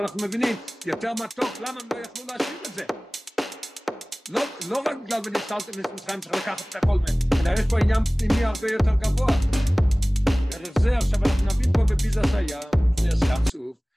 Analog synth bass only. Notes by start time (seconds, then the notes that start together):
6.83 E1
7.07 E1
7.70 E2
7.81 E1
8.80 G1
9.04 G1
9.67 G2
9.78 G1
10.76 F#1
11.01 F#1
11.63 F#2
11.75 F#1
12.73 A1
12.98 A1